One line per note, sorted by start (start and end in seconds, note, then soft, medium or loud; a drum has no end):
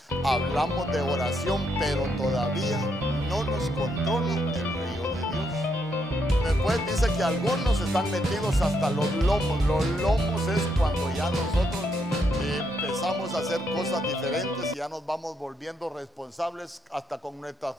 0.11 0.28 F1 medium
0.11 1.26 F2 medium
0.11 0.50 G4 medium
0.11 0.21 B4 medium
0.21 0.30 A4 medium
0.30 0.47 F1 medium
0.30 1.44 E4 soft
0.30 0.40 G4 medium
0.40 0.50 C5 medium
0.50 0.59 E1 medium
0.50 1.44 G4 medium
0.50 0.59 B4 medium
0.60 0.69 A4 medium
0.69 0.77 A1 medium
0.69 1.46 A3 medium
0.69 0.79 C5 medium
0.79 0.88 F5 medium
0.87 1.40 F2 medium
0.87 1.45 C3 medium
0.87 0.97 D5 medium
0.98 1.07 E5 medium
1.08 1.17 C5 medium
1.17 1.26 A4 medium
1.26 1.45 F2 medium
1.26 1.36 C5 medium
1.36 1.46 D5 medium
1.46 1.64 G1 medium
1.46 2.61 G2 medium
1.46 1.85 F4 medium
1.46 1.56 C5 medium
1.56 1.67 D5 medium
1.66 1.83 G1 medium
1.66 2.42 D4 medium
1.66 1.76 B4 medium
1.76 1.86 A4 medium
1.85 2.02 G1 medium
1.85 3.00 F4 medium
1.85 1.95 G4 medium
1.96 2.04 C5 medium
2.04 2.12 F1 medium
2.04 2.98 C4 medium
2.04 2.15 B4 medium
2.15 2.23 A4 medium
2.23 2.32 C2 medium
2.23 2.81 D3 medium
2.23 2.33 C5 medium
2.33 2.43 F5 medium
2.43 2.94 G2 medium
2.43 2.98 D4 medium
2.43 2.53 D5 medium
2.53 2.62 E5 medium
2.62 2.82 B2 soft
2.62 2.72 C5 medium
2.72 2.81 A4 medium
2.81 3.00 C3 medium
2.81 2.91 C5 medium
2.92 3.01 D5 medium
3.00 3.18 D2 medium
3.00 3.95 D3 medium
3.00 3.39 F4 medium
3.00 3.11 C5 medium
3.11 3.20 D5 medium
3.20 3.37 D2 medium
3.20 3.96 E4 soft
3.20 3.30 B4 medium
3.30 3.40 A4 medium
3.40 3.57 D2 medium
3.40 3.48 G4 medium
3.40 3.95 G4 medium
3.48 3.57 C5 medium
3.57 3.68 C2 medium
3.57 3.95 C4 medium
3.57 3.68 B4 medium
3.68 3.77 A4 medium
3.77 3.87 B1 medium
3.77 3.95 A2 medium
3.77 3.87 C5 medium
3.87 3.97 F5 medium
3.96 4.49 E2 medium
3.96 4.52 E3 medium
3.96 4.37 G4 medium
3.96 4.06 D5 medium
4.07 4.16 E5 medium
4.16 4.53 D4 soft
4.16 4.26 B4 medium
4.27 4.36 G4 medium
4.37 4.55 G4 medium
4.37 4.47 B4 medium
4.47 4.56 D5 medium
4.55 5.33 F2 medium
4.55 4.73 F2 medium
4.55 4.94 G4 medium
4.55 4.65 C5 medium
4.65 4.75 D5 medium
4.75 4.92 F2 medium
4.75 5.31 E4 medium
4.75 4.84 B4 medium
4.84 4.95 A4 medium
4.94 5.11 F2 medium
4.94 5.34 G4 soft
4.94 5.04 G4 medium
5.05 5.13 C5 medium
5.13 5.22 F2 medium
5.13 5.34 A3 medium
5.13 5.23 B4 medium
5.23 5.32 A4 medium
5.33 5.41 D#2 medium
5.33 6.09 D#3 medium
5.33 5.73 F4 medium
5.33 5.42 D5 medium
5.43 5.53 F5 medium
5.51 6.03 D#3 medium
5.51 6.28 D4 medium
5.51 5.62 D5 medium
5.64 5.73 D#5 medium
5.73 6.31 F4 soft
5.73 5.82 C5 medium
5.82 5.91 A#4 medium
5.92 6.28 A#3 soft
5.92 6.02 C5 medium
6.02 6.11 D5 medium
6.10 6.28 C2 medium
6.10 6.27 D#3 medium
6.10 6.21 C5 medium
6.22 6.31 D5 medium
6.29 6.47 F2 medium
6.29 7.66 F2 medium
6.29 6.40 F4 soft
6.29 6.40 B4 medium
6.29 kick medium
6.29 closed hi-hat medium
6.40 6.68 G4 medium
6.40 6.51 A4 medium
6.49 6.67 F2 medium
6.49 7.26 E4 soft
6.49 6.60 G4 medium
6.49 kick medium
6.49 closed hi-hat medium
6.60 6.68 C5 medium
6.68 6.78 E2 medium
6.68 7.46 G4 soft
6.68 6.78 B4 medium
6.68 snare medium
6.68 closed hi-hat medium
6.78 6.88 A4 medium
6.88 6.98 A2 medium
6.88 7.66 A3 soft
6.88 6.98 C5 medium
6.88 closed hi-hat medium
6.98 7.08 F5 medium
6.98 kick medium
7.08 7.66 C3 medium
7.08 7.60 F3 medium
7.08 7.16 D5 medium
7.08 closed hi-hat medium
7.17 7.27 E5 medium
7.27 7.64 E4 soft
7.27 7.38 C5 medium
7.27 closed hi-hat medium
7.38 7.47 A4 medium
7.47 7.64 A4 soft
7.47 7.56 C5 medium
7.47 snare loud
7.47 closed hi-hat medium
7.57 7.66 D5 medium
7.57 snare soft
7.66 8.82 G2 medium
7.66 7.83 G2 medium
7.66 8.04 F4 medium
7.66 7.76 C5 medium
7.66 kick medium
7.66 closed hi-hat medium
7.76 7.86 D5 medium
7.86 8.03 G2 medium
7.86 8.63 D4 medium
7.86 7.95 B4 medium
7.86 closed hi-hat medium
7.95 8.05 A4 medium
8.04 8.22 G2 medium
8.04 9.22 F4 medium
8.04 8.14 G4 medium
8.04 closed hi-hat medium
8.15 8.24 C5 medium
8.23 8.32 F2 medium
8.23 9.19 C4 medium
8.23 8.34 B4 medium
8.23 snare medium
8.23 closed hi-hat medium
8.34 8.44 A4 medium
8.34 snare soft
8.43 8.52 C3 medium
8.43 9.02 D3 medium
8.43 8.53 C5 medium
8.43 closed hi-hat medium
8.52 8.62 F5 medium
8.52 kick medium
8.52 snare soft
8.62 9.15 G3 medium
8.62 9.20 D4 medium
8.62 8.72 D5 medium
8.62 closed hi-hat medium
8.74 8.82 E5 medium
8.82 9.02 B2 soft
8.82 8.92 C5 medium
8.82 closed hi-hat soft
8.92 9.01 A4 medium
9.01 9.22 C3 soft
9.01 9.11 C5 medium
9.01 snare medium
9.01 closed hi-hat medium
9.12 9.21 D5 medium
9.21 9.38 D2 medium
9.21 10.17 D3 medium
9.21 9.60 F4 medium
9.21 9.31 C5 medium
9.21 kick medium
9.21 closed hi-hat soft
9.32 9.40 D5 medium
9.40 9.59 D2 medium
9.40 10.17 E4 soft
9.40 9.50 B4 medium
9.40 closed hi-hat medium
9.50 9.60 A4 medium
9.60 9.78 D2 medium
9.60 9.69 G4 medium
9.60 10.16 G4 medium
9.60 kick medium
9.60 closed hi-hat soft
9.69 9.79 C5 medium
9.79 9.88 C2 medium
9.79 10.17 C4 medium
9.79 9.89 B4 medium
9.79 snare medium
9.79 closed hi-hat medium
9.89 9.99 A4 medium
9.98 10.08 D2 medium
9.98 10.16 A2 medium
9.98 10.09 C5 medium
9.98 closed hi-hat medium
10.08 10.18 F5 medium
10.08 kick medium
10.18 10.70 E2 medium
10.18 10.75 E3 medium
10.18 10.57 G4 medium
10.18 10.29 D5 medium
10.18 closed hi-hat medium
10.29 10.37 E5 medium
10.37 10.75 D4 soft
10.37 10.48 B4 medium
10.37 closed hi-hat medium
10.48 10.57 G4 medium
10.57 10.77 G4 medium
10.57 10.66 B4 medium
10.57 snare medium
10.57 closed hi-hat medium
10.66 10.76 D5 medium
10.76 10.94 F2 medium
10.76 11.53 F2 medium
10.76 11.14 G4 medium
10.76 10.86 C5 medium
10.76 kick medium
10.76 closed hi-hat medium
10.86 10.94 D5 medium
10.94 11.13 F2 medium
10.94 11.52 E4 medium
10.94 11.04 B4 medium
10.94 closed hi-hat medium
11.04 11.13 A4 medium
11.13 11.33 F2 medium
11.13 11.23 G4 medium
11.13 11.52 G4 medium
11.13 closed hi-hat medium
11.23 11.32 C5 medium
11.32 12.12 A3 medium
11.32 11.43 B4 medium
11.32 snare medium
11.32 closed hi-hat medium
11.36 11.44 E2 medium
11.43 11.54 A4 medium
11.53 12.51 F2 medium
11.53 11.63 F2 medium
11.53 11.64 F4 medium
11.53 11.64 C5 medium
11.53 kick medium
11.53 closed hi-hat medium
11.64 11.92 G4 soft
11.64 11.75 F5 medium
11.72 12.26 F3 medium
11.72 12.49 D4 medium
11.72 11.83 D5 medium
11.72 closed hi-hat medium
11.84 11.93 E5 medium
11.92 12.49 G4 soft
11.92 12.03 C5 medium
11.92 closed hi-hat medium
12.03 12.12 A4 medium
12.11 12.52 A3 medium
12.11 12.21 C5 medium
12.11 snare medium
12.11 closed hi-hat medium
12.21 12.31 D5 medium
12.21 kick medium
12.31 12.50 D2 medium
12.31 12.50 C3 medium
12.31 12.41 C5 medium
12.31 snare soft
12.41 12.51 D5 medium
12.51 14.05 C3 medium
12.51 13.66 G3 medium
12.51 12.71 B3 medium
12.51 13.10 E4 medium
12.51 12.92 G4 medium
12.51 12.60 C5 medium
12.60 12.69 E5 medium
12.69 13.86 B3 medium
12.69 12.78 C5 medium
12.79 12.88 E5 medium
12.89 13.30 G4 medium
12.89 12.98 B4 medium
12.98 13.08 C5 medium
13.09 13.48 E4 medium
13.09 13.19 D5 medium
13.19 13.29 C5 medium
13.29 13.38 A4 medium
13.29 14.05 A4 medium
13.38 13.47 B4 medium
13.47 14.64 E4 soft
13.47 13.57 D5 medium
13.57 13.67 C5 medium
13.67 14.04 G3 medium
13.67 13.77 B4 medium
13.76 13.86 G4 medium
13.85 14.04 B3 medium
13.85 13.95 C5 medium
13.95 14.04 A4 medium
14.04 14.74 C3 medium
14.04 14.14 C5 medium
14.14 14.22 E5 medium
14.23 14.74 B3 medium
14.23 14.34 C5 medium
14.34 14.43 E5 medium
14.44 14.74 G4 medium
14.44 14.53 B4 medium
14.53 14.63 C5 medium
14.63 14.74 E4 medium
14.63 14.73 D5 medium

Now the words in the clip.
hablamos de oración, pero todavía no nos controla el río de Dios. Después dice que algunos están metidos hasta los lomos. Los lomos es cuando ya nosotros eh, empezamos a hacer cosas diferentes y ya nos vamos volviendo responsables hasta con nuestras